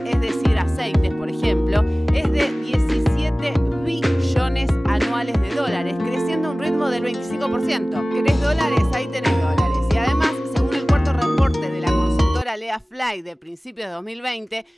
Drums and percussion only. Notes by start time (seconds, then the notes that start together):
0.13 kick
0.29 snare
0.45 kick
0.95 kick
1.76 kick
2.08 kick
2.25 cross-stick
2.41 snare, clap
2.74 kick
2.90 snare
3.06 kick
3.55 kick
4.04 snare, clap
4.36 kick
4.69 kick
4.85 cross-stick
5.01 snare, clap
5.34 kick
5.51 snare
8.28 kick, closed hi-hat, crash, high bongo
8.44 closed hi-hat
8.60 closed hi-hat, high bongo
8.77 kick, high bongo
8.93 closed hi-hat
9.25 snare, clap, closed hi-hat, high bongo, low bongo
9.58 kick, closed hi-hat, high bongo
9.75 closed hi-hat
9.91 kick, closed hi-hat
10.07 cross-stick
10.23 snare, clap, closed hi-hat
10.56 kick, closed hi-hat, low bongo
10.72 snare
10.89 kick, closed hi-hat, high bongo
11.05 closed hi-hat
11.22 closed hi-hat, high bongo
11.38 kick, high bongo
11.54 closed hi-hat
11.87 closed hi-hat, high bongo, low bongo
12.19 kick, closed hi-hat, high bongo
12.35 closed hi-hat